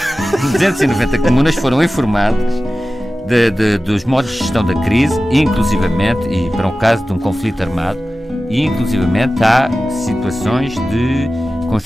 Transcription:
nylon-string guitar
Already playing: D#3 B3
0.17 C#3 E4
0.53 F#4
0.89 G#4
1.24 F#3 E4
1.94 E4
2.29 B2 F#4
2.65 D#4
3.00 D#4
3.34 F#3
4.06 B3
4.40 E2 E4
4.76 G#4
5.03 G#4
5.11 A4
5.46 G#3 B4
5.75 A4
5.82 B4
6.18 B3
6.52 C#3 G#4
6.89 C#4
7.23 C#4
7.58 E3
8.29 B3
8.63 B2 E4
9.02 F#4
9.36 E4
9.69 B2 D#4
10.07 F#4
10.41 F#4
10.76 E2 E4
11.13 B3
11.47 B3

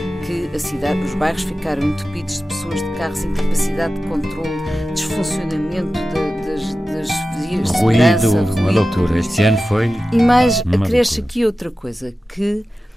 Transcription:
nylon-string guitar
Already playing: G2 D3 D4
0.00 F#3 A4
0.21 D4
0.43 D3
0.64 D4 G4
0.85 F#3 A4
1.10 G3
1.34 F#3
1.58 D4
1.81 G2 D5
2.05 D4
2.27 D3
2.50 D4 C5
2.71 G3 A#4
2.94 D4
3.16 D3
3.37 D4 A4
3.59 G3 G4
3.81 A3
4.03 G3
4.23 D4 C5
4.44 D#3 A#4
4.66 D#4
4.88 G3
5.10 D#4 A4
5.30 G3 G4
5.52 D#4
5.72 G3
5.94 D#4 F4
6.15 G3 G4
6.38 A3
6.62 G3
6.87 D#4
7.09 E3 G5
7.32 B3
7.53 G3
7.74 B3 F#5
7.94 G3 E5
8.17 B3
8.37 G3
8.57 B3 D5
8.76 G3 C5
8.98 A3
9.18 G3
9.38 B3 E5
9.58 A2 G5
9.79 C4
9.99 E3
10.19 C4 F#5
10.40 A3 E5

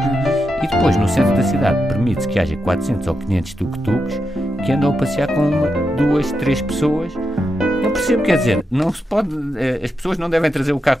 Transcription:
grand piano
Already playing: C3
0.02 F5
0.13 E5
0.25 E4 G4 D5
0.48 E5
0.60 G5
0.72 F2 A3 D4 F4 F5
0.83 G5
0.95 F5
1.07 E5
1.19 G2 G3 B3 F4 D5
1.31 E5
1.43 F5
1.55 E5
1.67 C3 D5
2.17 G3 C5
2.66 G3 C4 E4
3.64 C3
3.88 G3 C4 E4 B4
4.11 C5
4.36 G3 C4 E4
4.59 G2 E5
4.70 G5
4.82 G3 C4 E4 F5
4.93 D5
5.05 E5
5.16 C5
5.28 G3 C4 E4 D#5
5.52 F2 D5
5.64 B4
5.75 A3 C4 E4 C5
5.87 A4
5.98 B4
6.10 G4
6.22 A3 C4 E4 A4
6.34 B4
6.45 C2 C5
6.69 A3 C4 E4
7.15 A3 C4 E4
7.38 F#2
7.60 A3 C4 D#4 B4
7.83 C5
7.95 B4
8.07 A3 C4 D#4 C5
8.18 D5
8.30 F#3 D#5
8.42 D5
8.53 A3 C4 D#4 C5

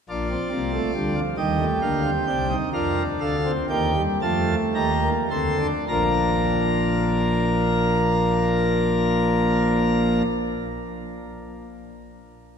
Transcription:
pipe organ
0.09 A#1 A#2 D4 F4 D5
0.30 C4
0.52 C2 C3 A#3
0.73 A3
0.95 D2 D3 G3
1.16 F3
1.37 D#2 D#3 G3 G4 D#5
1.60 A3
1.82 D2 D3 A#3 F5
2.04 C4
2.27 C2 C3 D4 G5
2.49 D#4
2.73 F2 F3 D4 A#4 F5
3.20 D2 D3 A4 F5
3.45 C4
3.70 D#2 D#3 A#3 G4 G5
3.96 G3
4.22 F2 F3 A3 F4 A5
4.75 D#2 D#3 G4 A#5
5.02 A#3
5.31 D2 D3 C4 A4 C6
5.59 D4
5.88 A#1 A#2 F3 A#3 D4 A#4 A#5

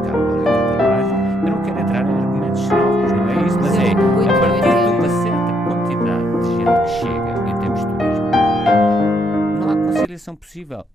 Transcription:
upright piano
Already playing: D#2 A#2 G3 G4 C5
0.14 D#3 A#4
0.46 A#2 D5
0.79 C2 G4 E5
1.11 G2
1.43 E3
1.75 G2
2.08 C3
2.40 G2
2.70 C2 F4 G#4
3.03 G2
3.36 F3
3.68 G2
3.97 C3 G4
4.29 C5
4.34 G2
4.63 A#2 F4 D5
4.99 F3
5.32 D4
5.66 F3
6.00 A#3
6.34 F3
6.66 D#2 A#4 F5
7.02 A#2
7.35 G3
7.67 A#2
8.00 D#3 D#5
8.33 A#2 G5
8.66 G#2 C5 F5
9.00 D#3
9.33 D#4
9.65 D#3
9.95 C4 D#5

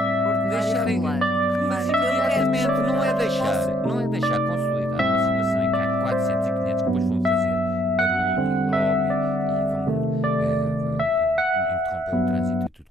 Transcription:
tine electric piano
Already playing: A2 G3 C4 D5 E5
0.84 G2 F#3 B3
1.21 D5
1.89 D#5
1.94 E5
2.35 D3 G3 C4
2.65 C#5
2.69 D5
3.08 C5
3.85 C3 A3 D#4
4.23 D5
4.98 A2 G3 C4 E5
5.73 D5
6.12 C5
6.86 G2 F#3 B3
7.25 E5
7.99 F#5
8.37 D3 G3 C4
8.73 E5
9.10 D5
9.87 C3 D#3 A3
10.24 D5
10.99 E5
11.38 F#5
12.12 G2 F#3 B3

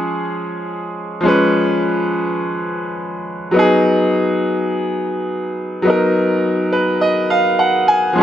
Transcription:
grand piano
Already playing: F3 G#3 C#4 G#4
1.21 F3 G#3
1.26 C#4 B4
3.51 F#3 B3
3.56 D#4 G#4
5.82 F#3 B3
5.87 D#4 A#4
6.72 B4
7.01 D#5
7.30 F5
7.59 F#5
7.88 G#5
8.13 F3 G#3
8.18 C#4

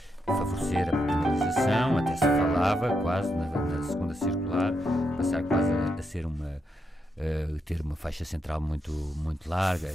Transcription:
upright piano
0.28 G1 G2 D5 G5 B5
0.60 D3 B3 G4
0.76 G5
0.93 D2 D3
1.09 A5
1.25 D3 B3 G4 G5
1.41 F#5
1.56 C2 C3 C5 E5 G5
1.73 A5
1.90 E3 C4 G4
2.06 G5
2.22 D2 D3 C5 D5 F#5
2.38 E5
2.55 A3 C4 D4
2.72 F#5
2.89 G1 G2 B4 D5 G5
3.22 G3 B3 D4
3.55 D2 D3
3.89 G3 B3 D4
4.21 G1 G2
4.53 F#1 F#2
4.86 E1 E2
5.19 F#1 F#2
5.50 G2 D3 B3 D4 G4 B4

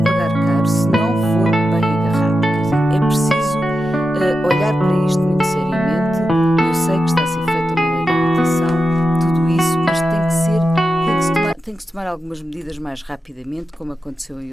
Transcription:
clean electric guitar
Already playing: A2 E3
0.06 C#5
0.35 C#4
0.93 A2 B4
1.23 E3
1.46 B4
1.53 A4
1.83 A4
2.14 C#4
2.43 A4
2.72 D3 F#4
3.02 A3
3.31 C#5
3.62 F#4
3.94 D4
4.21 F#4
4.51 D3 B4
4.81 F#3
5.40 A4
5.72 A3
6.30 E3
6.58 B3 A4
7.17 B4
7.48 A4
7.77 G#4
8.07 E3 F#4
8.38 B3
9.59 F#4
9.88 E3 E4
10.78 F#4
11.08 C#4
11.36 G#4

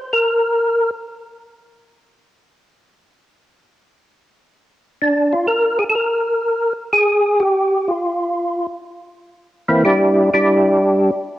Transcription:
tonewheel organ
0.13 A#4
5.02 D4
5.33 F4
5.47 A#4
5.79 G#4
5.90 A4
5.95 A#4
6.93 G#4
7.40 G4
7.88 F4
9.68 E3 A#3 C4 E4
9.85 G3 D4 E4 G4
10.34 G3 D4 E4 G4

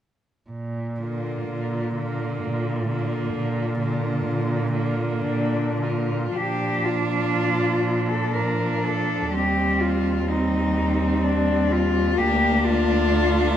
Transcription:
cello
0.50 A#2
1.00 D3 A#3 F4
1.49 A#2
1.96 D3 A#3 F4
2.43 A#2
2.90 D3 A#3 F4
3.35 A#2
3.80 D3 A#3 F4
4.26 A#2
4.73 D3 A#3 F4
5.25 A#2 D4
5.81 D3 A#3 F4
6.35 A#2 F3 D4 G4
6.85 F4
8.08 A4
8.33 F3 D4 A#4
8.84 A4
9.31 D#2 G3 C4 G4
9.80 F4
10.29 G3 C4 D#4
11.24 D4
11.71 F4
12.18 D2 A#3 D4 G4
12.65 F4
13.11 A3

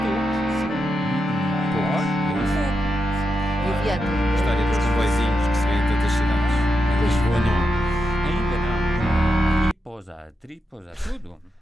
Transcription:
pipe organ
Already playing: C2 C3 A3 C4 D#4 C5
0.69 D3 F#3 C4 D4 D5
1.52 F#5
2.33 G1 G2 G3 A#3 D4 D5
3.58 C5
3.99 A#1 A#2 G3 A#3 D4 A#4
5.24 C5
5.65 D5
7.31 D1 D2 F3 A#3 F4 C5
7.71 A#4
8.99 D#1 D#2 F#3 A#3 D#4 F#5

